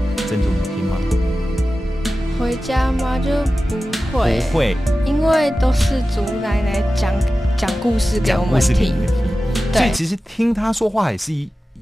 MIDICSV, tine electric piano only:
0, 0, Header, 1, 2, 480
1, 0, Start_track
1, 0, Tempo, 937500
1, 572, Time_signature, 4, 2, 24, 8
1, 5099, End_track
2, 0, Start_track
2, 0, Title_t, "Tine electric piano"
2, 0, Program_c, 0, 4
2, 0, Control_c, 0, 64, 127
2, 0, Note_on_c, 0, 55, 52
2, 0, Note_on_c, 0, 59, 51
2, 0, Note_on_c, 0, 62, 61
2, 0, Note_on_c, 0, 71, 97
2, 0, Note_on_c, 0, 72, 71
2, 0, Note_on_c, 0, 74, 102
2, 70, Note_off_c, 0, 71, 0
2, 74, Note_off_c, 0, 55, 0
2, 75, Note_off_c, 0, 59, 0
2, 76, Note_off_c, 0, 62, 0
2, 89, Note_on_c, 0, 71, 95
2, 570, Note_on_c, 0, 69, 82
2, 573, Note_on_c, 0, 53, 57
2, 576, Note_on_c, 0, 60, 55
2, 579, Control_c, 0, 64, 0
2, 580, Note_on_c, 0, 64, 64
2, 581, Note_off_c, 0, 74, 0
2, 584, Note_off_c, 0, 72, 0
2, 585, Note_off_c, 0, 71, 0
2, 682, Control_c, 0, 64, 127
2, 1270, Note_off_c, 0, 69, 0
2, 1272, Note_off_c, 0, 53, 0
2, 1273, Note_off_c, 0, 60, 0
2, 1275, Note_off_c, 0, 64, 0
2, 2491, Note_on_c, 0, 74, 101
2, 2494, Note_on_c, 0, 57, 57
2, 2498, Control_c, 0, 64, 0
2, 2498, Note_on_c, 0, 59, 53
2, 2501, Note_on_c, 0, 65, 64
2, 2600, Control_c, 0, 64, 127
2, 2730, Note_on_c, 0, 77, 112
2, 2738, Note_off_c, 0, 74, 0
2, 2812, Note_off_c, 0, 57, 0
2, 2814, Note_off_c, 0, 59, 0
2, 2816, Note_off_c, 0, 65, 0
2, 3210, Note_on_c, 0, 76, 98
2, 3215, Note_on_c, 0, 57, 54
2, 3216, Note_on_c, 0, 59, 46
2, 3218, Note_on_c, 0, 65, 57
2, 3226, Note_off_c, 0, 77, 0
2, 3318, Note_off_c, 0, 76, 0
2, 3433, Note_off_c, 0, 57, 0
2, 3433, Note_off_c, 0, 59, 0
2, 3435, Note_off_c, 0, 65, 0
2, 3449, Note_on_c, 0, 74, 96
2, 3930, Note_on_c, 0, 72, 86
2, 3945, Note_off_c, 0, 74, 0
2, 4174, Note_on_c, 0, 55, 61
2, 4176, Note_on_c, 0, 57, 54
2, 4177, Note_on_c, 0, 47, 58
2, 4179, Control_c, 0, 64, 0
2, 4180, Note_on_c, 0, 64, 69
2, 4281, Control_c, 0, 64, 127
2, 4403, Note_off_c, 0, 72, 0
2, 4409, Note_on_c, 0, 72, 93
2, 4492, Note_off_c, 0, 55, 0
2, 4493, Note_off_c, 0, 57, 0
2, 4494, Note_off_c, 0, 47, 0
2, 4495, Note_off_c, 0, 64, 0
2, 4634, Note_off_c, 0, 72, 0
2, 4649, Note_on_c, 0, 71, 84
2, 5099, Note_off_c, 0, 71, 0
2, 5099, End_track
0, 0, End_of_file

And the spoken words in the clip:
曾祖母听吗？回家吗？就不会。不会，因为都是祖奶奶讲讲故事给我们听。给你们听。所以其实听他说话也是一